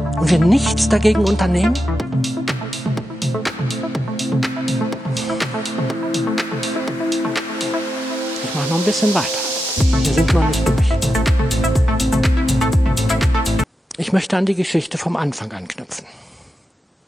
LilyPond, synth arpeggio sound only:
\new Staff \with { instrumentName = "Synth arpeggio sound" } { \time 4/4 \key a \minor \tempo 4 = 123 r16 a16 r16 e'16 r16 a16 r16 a16 r16 e'16 r16 g16 r16 f'16 r16 e16 | r16 a16 r16 e'16 r16 a16 r16 a16 r16 e'16 r16 a16 r16 a16 r16 e'16 | r16 a16 r16 a16 r16 e'16 r16 a16 r16 a16 r16 e'16 r16 a16 r16 a16 | r16 e'16 r16 a16 r16 a16 r16 e'16 r16 e'16 r16 a16 r16 a16 r16 e'16 |
r1 | r16 <a a'>16 r16 <e' e''>16 r16 <a a'>16 r16 <a a'>16 r16 <e' e''>16 r16 <a a'>16 r16 <a a'>16 r16 <e' e''>16 | r16 <a a'>16 r16 <a a'>16 r16 <e' e''>16 r16 <a a'>16 r16 <a a'>16 r16 <e' e''>16 r16 <a a'>16 r16 <a a'>16 | }